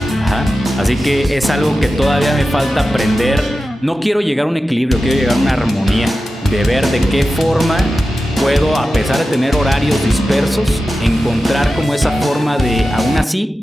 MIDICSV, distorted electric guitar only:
0, 0, Header, 1, 3, 480
1, 0, Start_track
1, 0, Tempo, 385109
1, 342, Time_signature, 4, 2, 24, 8
1, 16501, End_track
2, 0, Start_track
2, 0, Title_t, "Distorted electric guitar"
2, 0, Program_c, 0, 30
2, 103, Note_on_c, 0, 38, 58
2, 108, Note_on_c, 0, 45, 66
2, 295, Note_off_c, 0, 38, 0
2, 298, Note_off_c, 0, 45, 0
2, 328, Note_on_c, 0, 38, 86
2, 338, Note_on_c, 0, 45, 95
2, 347, Note_on_c, 0, 50, 99
2, 568, Note_off_c, 0, 38, 0
2, 572, Note_off_c, 0, 45, 0
2, 573, Note_on_c, 0, 48, 82
2, 577, Note_on_c, 0, 55, 94
2, 578, Note_off_c, 0, 50, 0
2, 584, Note_on_c, 0, 60, 95
2, 1049, Note_off_c, 0, 48, 0
2, 1054, Note_on_c, 0, 43, 82
2, 1055, Note_off_c, 0, 55, 0
2, 1059, Note_off_c, 0, 60, 0
2, 1062, Note_on_c, 0, 50, 90
2, 1071, Note_on_c, 0, 55, 94
2, 1285, Note_off_c, 0, 43, 0
2, 1287, Note_off_c, 0, 50, 0
2, 1290, Note_on_c, 0, 41, 84
2, 1292, Note_on_c, 0, 48, 83
2, 1297, Note_off_c, 0, 55, 0
2, 1302, Note_on_c, 0, 53, 94
2, 1523, Note_off_c, 0, 41, 0
2, 1534, Note_off_c, 0, 48, 0
2, 1538, Note_off_c, 0, 53, 0
2, 1775, Note_on_c, 0, 48, 88
2, 1789, Note_on_c, 0, 55, 92
2, 1794, Note_on_c, 0, 60, 99
2, 2016, Note_off_c, 0, 48, 0
2, 2023, Note_off_c, 0, 55, 0
2, 2023, Note_on_c, 0, 45, 89
2, 2026, Note_off_c, 0, 60, 0
2, 2032, Note_on_c, 0, 52, 83
2, 2038, Note_on_c, 0, 57, 87
2, 2247, Note_off_c, 0, 45, 0
2, 2256, Note_on_c, 0, 38, 81
2, 2257, Note_off_c, 0, 52, 0
2, 2262, Note_on_c, 0, 45, 97
2, 2268, Note_off_c, 0, 57, 0
2, 2273, Note_on_c, 0, 50, 91
2, 2489, Note_off_c, 0, 50, 0
2, 2495, Note_off_c, 0, 38, 0
2, 2499, Note_off_c, 0, 45, 0
2, 2500, Note_on_c, 0, 43, 88
2, 2504, Note_on_c, 0, 50, 87
2, 2512, Note_on_c, 0, 55, 94
2, 2740, Note_off_c, 0, 43, 0
2, 2742, Note_off_c, 0, 50, 0
2, 2746, Note_off_c, 0, 55, 0
2, 2756, Note_on_c, 0, 38, 58
2, 2760, Note_on_c, 0, 45, 66
2, 2948, Note_off_c, 0, 38, 0
2, 2950, Note_off_c, 0, 45, 0
2, 2987, Note_on_c, 0, 41, 89
2, 2996, Note_on_c, 0, 48, 97
2, 3005, Note_on_c, 0, 53, 95
2, 3213, Note_off_c, 0, 48, 0
2, 3223, Note_off_c, 0, 41, 0
2, 3228, Note_on_c, 0, 48, 84
2, 3233, Note_off_c, 0, 53, 0
2, 3238, Note_on_c, 0, 55, 90
2, 3248, Note_on_c, 0, 60, 87
2, 3699, Note_off_c, 0, 48, 0
2, 3709, Note_off_c, 0, 55, 0
2, 3711, Note_on_c, 0, 41, 80
2, 3714, Note_on_c, 0, 48, 86
2, 3716, Note_off_c, 0, 60, 0
2, 3724, Note_on_c, 0, 53, 90
2, 3948, Note_off_c, 0, 41, 0
2, 3949, Note_off_c, 0, 48, 0
2, 3955, Note_off_c, 0, 53, 0
2, 3965, Note_on_c, 0, 38, 58
2, 3970, Note_on_c, 0, 45, 72
2, 4154, Note_off_c, 0, 38, 0
2, 4157, Note_off_c, 0, 45, 0
2, 6119, Note_on_c, 0, 38, 93
2, 6131, Note_on_c, 0, 45, 106
2, 6134, Note_on_c, 0, 50, 96
2, 6593, Note_off_c, 0, 38, 0
2, 6599, Note_off_c, 0, 45, 0
2, 6600, Note_on_c, 0, 48, 88
2, 6601, Note_off_c, 0, 50, 0
2, 6604, Note_on_c, 0, 55, 95
2, 6613, Note_on_c, 0, 60, 103
2, 6832, Note_off_c, 0, 48, 0
2, 6836, Note_off_c, 0, 55, 0
2, 6837, Note_on_c, 0, 38, 95
2, 6840, Note_off_c, 0, 60, 0
2, 6849, Note_on_c, 0, 45, 94
2, 6854, Note_on_c, 0, 50, 96
2, 7058, Note_off_c, 0, 38, 0
2, 7078, Note_off_c, 0, 45, 0
2, 7081, Note_off_c, 0, 50, 0
2, 7314, Note_on_c, 0, 50, 96
2, 7320, Note_on_c, 0, 57, 98
2, 7327, Note_on_c, 0, 62, 106
2, 7550, Note_off_c, 0, 50, 0
2, 7553, Note_off_c, 0, 57, 0
2, 7557, Note_off_c, 0, 62, 0
2, 8039, Note_on_c, 0, 43, 102
2, 8045, Note_on_c, 0, 50, 95
2, 8053, Note_on_c, 0, 55, 111
2, 8263, Note_off_c, 0, 43, 0
2, 8268, Note_on_c, 0, 38, 85
2, 8271, Note_off_c, 0, 50, 0
2, 8278, Note_on_c, 0, 45, 105
2, 8279, Note_off_c, 0, 55, 0
2, 8286, Note_on_c, 0, 50, 108
2, 8745, Note_off_c, 0, 38, 0
2, 8750, Note_off_c, 0, 45, 0
2, 8754, Note_off_c, 0, 50, 0
2, 8754, Note_on_c, 0, 48, 92
2, 8760, Note_on_c, 0, 55, 110
2, 8766, Note_on_c, 0, 60, 109
2, 8971, Note_off_c, 0, 48, 0
2, 8981, Note_off_c, 0, 55, 0
2, 8983, Note_on_c, 0, 41, 95
2, 8986, Note_on_c, 0, 48, 99
2, 8988, Note_off_c, 0, 60, 0
2, 8993, Note_on_c, 0, 53, 97
2, 9222, Note_off_c, 0, 41, 0
2, 9224, Note_off_c, 0, 48, 0
2, 9227, Note_off_c, 0, 53, 0
2, 9231, Note_on_c, 0, 38, 65
2, 9233, Note_on_c, 0, 45, 73
2, 9425, Note_off_c, 0, 38, 0
2, 9426, Note_off_c, 0, 45, 0
2, 9470, Note_on_c, 0, 44, 91
2, 9475, Note_on_c, 0, 51, 102
2, 9480, Note_on_c, 0, 56, 103
2, 9703, Note_off_c, 0, 51, 0
2, 9705, Note_off_c, 0, 44, 0
2, 9708, Note_on_c, 0, 50, 90
2, 9710, Note_off_c, 0, 56, 0
2, 9718, Note_on_c, 0, 57, 103
2, 9723, Note_on_c, 0, 62, 108
2, 9944, Note_off_c, 0, 50, 0
2, 9949, Note_off_c, 0, 57, 0
2, 9950, Note_on_c, 0, 38, 103
2, 9951, Note_off_c, 0, 62, 0
2, 9962, Note_on_c, 0, 45, 100
2, 9962, Note_on_c, 0, 50, 104
2, 10420, Note_off_c, 0, 38, 0
2, 10425, Note_off_c, 0, 45, 0
2, 10425, Note_on_c, 0, 48, 102
2, 10429, Note_off_c, 0, 50, 0
2, 10430, Note_on_c, 0, 55, 97
2, 10441, Note_on_c, 0, 60, 100
2, 10661, Note_off_c, 0, 48, 0
2, 10663, Note_off_c, 0, 55, 0
2, 10669, Note_off_c, 0, 60, 0
2, 10676, Note_on_c, 0, 38, 92
2, 10685, Note_on_c, 0, 45, 101
2, 10688, Note_on_c, 0, 50, 112
2, 10899, Note_off_c, 0, 38, 0
2, 10910, Note_off_c, 0, 45, 0
2, 10912, Note_off_c, 0, 50, 0
2, 11143, Note_on_c, 0, 50, 90
2, 11151, Note_on_c, 0, 57, 91
2, 11160, Note_on_c, 0, 62, 96
2, 11379, Note_off_c, 0, 50, 0
2, 11383, Note_off_c, 0, 57, 0
2, 11387, Note_off_c, 0, 62, 0
2, 11871, Note_on_c, 0, 43, 92
2, 11877, Note_on_c, 0, 50, 99
2, 11881, Note_on_c, 0, 55, 112
2, 12102, Note_off_c, 0, 43, 0
2, 12104, Note_off_c, 0, 50, 0
2, 12107, Note_off_c, 0, 55, 0
2, 12112, Note_on_c, 0, 38, 91
2, 12120, Note_on_c, 0, 45, 98
2, 12125, Note_on_c, 0, 50, 96
2, 12578, Note_off_c, 0, 38, 0
2, 12583, Note_on_c, 0, 48, 85
2, 12585, Note_off_c, 0, 45, 0
2, 12588, Note_off_c, 0, 50, 0
2, 12595, Note_on_c, 0, 55, 101
2, 12598, Note_on_c, 0, 60, 96
2, 12811, Note_off_c, 0, 48, 0
2, 12818, Note_off_c, 0, 55, 0
2, 12824, Note_off_c, 0, 60, 0
2, 12826, Note_on_c, 0, 48, 80
2, 12833, Note_on_c, 0, 55, 86
2, 12840, Note_on_c, 0, 60, 96
2, 13296, Note_off_c, 0, 48, 0
2, 13301, Note_off_c, 0, 55, 0
2, 13301, Note_on_c, 0, 38, 86
2, 13304, Note_off_c, 0, 60, 0
2, 13308, Note_on_c, 0, 45, 89
2, 13317, Note_on_c, 0, 50, 102
2, 13757, Note_off_c, 0, 38, 0
2, 13764, Note_off_c, 0, 45, 0
2, 13771, Note_on_c, 0, 38, 89
2, 13773, Note_off_c, 0, 50, 0
2, 13779, Note_on_c, 0, 45, 100
2, 13788, Note_on_c, 0, 50, 95
2, 14250, Note_off_c, 0, 38, 0
2, 14252, Note_off_c, 0, 45, 0
2, 14256, Note_on_c, 0, 48, 80
2, 14257, Note_on_c, 0, 55, 90
2, 14258, Note_off_c, 0, 50, 0
2, 14268, Note_on_c, 0, 60, 98
2, 14486, Note_off_c, 0, 48, 0
2, 14490, Note_off_c, 0, 55, 0
2, 14491, Note_on_c, 0, 38, 85
2, 14495, Note_on_c, 0, 45, 93
2, 14498, Note_off_c, 0, 60, 0
2, 14504, Note_on_c, 0, 50, 91
2, 14730, Note_off_c, 0, 38, 0
2, 14731, Note_off_c, 0, 45, 0
2, 14736, Note_off_c, 0, 50, 0
2, 14986, Note_on_c, 0, 50, 81
2, 14992, Note_on_c, 0, 57, 96
2, 15000, Note_on_c, 0, 62, 98
2, 15217, Note_off_c, 0, 50, 0
2, 15220, Note_off_c, 0, 57, 0
2, 15224, Note_off_c, 0, 62, 0
2, 15690, Note_on_c, 0, 43, 94
2, 15700, Note_on_c, 0, 50, 101
2, 15706, Note_on_c, 0, 55, 97
2, 15929, Note_off_c, 0, 43, 0
2, 15934, Note_off_c, 0, 50, 0
2, 15937, Note_off_c, 0, 55, 0
2, 15937, Note_on_c, 0, 38, 86
2, 15944, Note_on_c, 0, 45, 102
2, 15949, Note_on_c, 0, 50, 93
2, 16404, Note_off_c, 0, 38, 0
2, 16407, Note_off_c, 0, 45, 0
2, 16409, Note_on_c, 0, 48, 96
2, 16412, Note_on_c, 0, 55, 97
2, 16417, Note_off_c, 0, 50, 0
2, 16422, Note_on_c, 0, 60, 99
2, 16501, Note_off_c, 0, 48, 0
2, 16501, Note_off_c, 0, 55, 0
2, 16501, Note_off_c, 0, 60, 0
2, 16501, End_track
3, 0, Start_track
3, 0, Title_t, "Muted distorted electric guitar strokes"
3, 1528, Note_on_c, 9, 29, 56
3, 1653, Note_off_c, 9, 29, 0
3, 7073, Note_on_c, 9, 29, 55
3, 7198, Note_off_c, 9, 29, 0
3, 10914, Note_on_c, 9, 29, 58
3, 11039, Note_off_c, 9, 29, 0
3, 14744, Note_on_c, 9, 29, 49
3, 14868, Note_off_c, 9, 29, 0
3, 16501, End_track
0, 0, End_of_file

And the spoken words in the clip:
Ajá. Así que es algo que todavía me falta aprender. No quiero llegar a un equilibrio, quiero llegar a una armonía de ver de qué forma puedo, a pesar de tener horarios dispersos, encontrar como esa forma de, aún así,